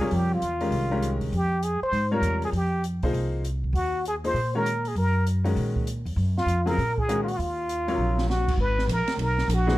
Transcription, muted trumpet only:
0.00 0.16 G#4 medium
0.15 0.32 G4 medium
0.34 1.19 F4 medium
1.36 1.65 G4 medium
1.64 1.82 G#4 medium
1.83 2.11 C5 medium
2.14 2.41 A#4 medium
2.45 2.49 G#4 medium
2.57 2.84 G4 medium
3.75 4.03 F#4 medium
4.08 4.16 G#4 medium
4.26 4.53 C5 medium
4.56 4.89 A#4 medium
4.88 4.97 G#4 medium
4.98 5.25 A#4 medium
6.37 6.68 F4 medium
6.67 7.00 A#4 medium
6.99 7.23 G#4 medium
7.24 7.30 F4 soft
7.28 7.39 F#4 medium
7.37 8.28 F4 medium
8.29 8.57 F#4 medium
8.60 8.88 B4 medium
8.92 9.19 A#4 medium
9.22 9.55 A#4 medium
9.54 9.77 F#4 medium

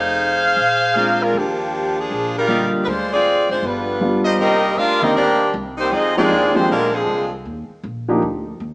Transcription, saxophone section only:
0.00 0.58 D#4 medium
0.00 1.21 G#4 medium
0.00 1.20 C5 medium
0.00 1.20 F5 loud
1.22 1.35 G#3 medium
1.22 1.35 D4 medium
1.22 1.35 F4 medium
1.22 1.35 A#4 medium
1.38 1.98 F3 medium
1.38 1.98 A#3 medium
1.38 1.98 D4 medium
1.38 1.98 G4 medium
1.99 2.36 F3 medium
1.99 2.36 A#3 medium
1.99 2.36 D4 medium
1.99 2.36 G#4 medium
2.37 2.72 G3 medium
2.37 2.72 D4 medium
2.37 2.72 F4 medium
2.37 2.72 A#4 loud
2.84 3.11 F4 medium
2.84 2.87 B4 medium
2.84 3.11 C5 medium
2.88 3.12 G#3 medium
2.88 3.12 D4 medium
3.13 3.48 C4 medium
3.13 3.47 F4 medium
3.13 3.47 G#4 medium
3.13 3.48 D5 medium
3.51 3.63 G#3 medium
3.51 3.63 D4 medium
3.51 3.64 F4 medium
3.51 3.63 C5 medium
3.66 4.27 G3 medium
3.66 4.27 D4 medium
3.66 4.27 F4 medium
3.66 4.27 B4 medium
4.40 4.75 C4 medium
4.40 4.75 G4 medium
4.40 4.75 A#4 medium
4.40 4.75 D#5 loud
4.78 5.02 D4 medium
4.78 5.02 G4 medium
4.78 5.02 A#4 medium
4.78 5.03 F5 loud
5.03 5.15 C4 medium
5.03 5.15 G4 medium
5.03 5.15 A#4 medium
5.03 5.17 D#5 loud
5.16 5.52 C4 medium
5.16 5.52 G4 medium
5.16 5.52 A#4 medium
5.16 5.52 D5 medium
5.78 5.91 A#3 medium
5.78 5.91 D#4 medium
5.78 5.92 G4 medium
5.78 5.92 C5 medium
5.91 6.16 C4 medium
5.91 6.15 F4 medium
5.91 6.16 G#4 medium
5.91 6.17 D#5 medium
6.17 6.52 C4 medium
6.17 6.52 F4 medium
6.17 6.52 G#4 medium
6.17 6.52 D5 loud
6.54 6.69 G#3 medium
6.54 6.69 D#4 medium
6.54 6.69 F4 medium
6.54 6.69 C5 medium
6.71 6.93 G#3 medium
6.71 6.93 D4 medium
6.71 6.93 F4 medium
6.71 6.93 A#4 medium
6.94 7.32 F3 medium
6.94 7.32 C4 medium
6.94 7.32 D4 medium
6.94 7.32 G#4 medium

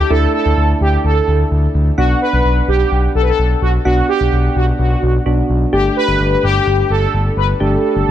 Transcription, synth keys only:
0.10 1.94 A3 medium
0.10 1.94 D4 medium
0.10 1.94 E4 medium
1.98 3.82 B3 medium
1.98 3.82 D4 medium
1.98 3.82 F#5 medium
3.85 5.23 B3 medium
3.85 5.23 D4 medium
3.85 5.23 F#5 medium
5.26 5.73 B3 soft
5.26 5.72 D4 soft
5.26 5.73 F#4 medium
5.73 7.56 A3 medium
5.73 7.57 D4 medium
5.73 7.57 G4 medium
7.60 8.11 A3 medium
7.60 8.11 D4 medium
7.60 8.11 G4 medium

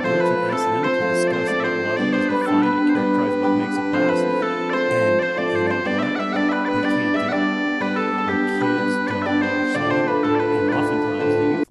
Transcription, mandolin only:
0.05 0.19 C5 medium
0.20 0.50 B4 medium
0.52 0.82 A4 medium
0.84 1.30 C5 medium
1.33 1.48 C5 medium
1.48 1.64 D5 medium
1.65 1.95 C5 medium
1.97 2.12 D5 medium
2.14 2.29 C5 medium
2.30 2.47 B4 medium
2.48 2.63 A4 medium
2.63 2.86 B4 medium
2.95 3.43 B4 medium
3.44 3.59 B4 medium
3.93 4.08 C5 medium
4.09 4.39 B4 medium
4.42 4.71 A4 medium
4.73 5.21 C5 medium
5.22 5.37 C5 medium
5.37 5.68 D5 medium
5.70 5.85 C5 medium
5.85 6.01 D5 medium
6.02 6.17 D5 medium
6.20 6.34 E5 medium
6.36 6.51 D5 loud
6.51 6.65 B4 medium
6.66 6.82 B4 medium
6.83 7.13 D5 medium
7.14 7.32 E5 medium
7.32 7.77 D5 medium
7.81 7.96 B4 medium
7.96 8.06 A4 medium
8.08 8.17 A4 medium
8.18 8.28 A4 medium
8.28 8.58 G4 medium
8.60 9.09 B4 medium
9.10 9.25 B4 medium
9.26 9.41 D5 medium
9.43 9.73 C5 medium
9.74 9.90 D5 medium
9.90 10.07 C5 medium
10.08 10.24 B4 medium
10.24 10.39 A4 medium
10.40 10.70 B4 medium
10.72 11.20 B4 medium
11.21 11.35 C5 medium

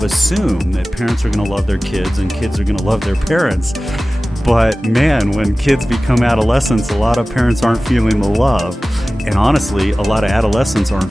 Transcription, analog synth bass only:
0.00 0.10 A1 medium
0.36 0.69 B1 loud
0.73 0.82 A1 medium
1.21 1.53 A1 medium
1.57 1.90 G1 loud
1.94 2.26 G1 loud
2.30 2.62 D2 medium
2.66 2.98 G1 medium
3.15 3.24 G1 medium
3.51 3.61 G1 medium
3.87 3.97 G1 medium
4.24 4.56 A1 loud
4.60 4.69 G1 loud
5.08 5.41 G1 medium
5.45 5.77 F1 medium
5.81 6.13 F1 loud
6.17 6.49 C2 medium
6.54 6.86 F1 medium
7.02 7.11 F1 medium
7.38 7.48 F1 medium
7.75 7.84 F1 medium
8.11 8.43 G1 loud
8.47 8.57 F1 medium
8.96 9.28 F1 medium
9.32 9.64 C2 medium
9.68 10.00 C2 loud
10.04 10.36 G1 medium
10.41 10.73 C2 medium
10.89 10.99 C2 medium

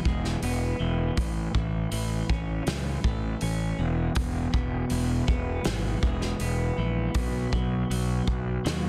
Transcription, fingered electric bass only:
0.05 0.35 E1 medium
0.43 0.72 E1 medium
0.80 1.10 E1 medium
1.18 1.47 A1 medium
1.55 1.84 A1 medium
1.92 2.22 A1 medium
2.29 2.59 A1 medium
2.67 2.96 C#2 medium
3.04 3.34 A1 medium
3.42 3.72 A1 medium
3.79 4.09 E1 medium
4.17 4.46 E1 medium
4.54 4.83 E1 medium
4.91 5.21 E1 medium
5.28 5.58 E1 medium
5.65 5.95 G#1 medium
6.03 6.33 E1 medium
6.40 6.70 E1 medium
6.78 7.08 A#1 medium
7.15 7.45 B1 medium
7.53 7.83 B1 medium
7.90 8.20 B1 medium
8.27 8.57 B1 medium
8.65 8.89 D#2 medium

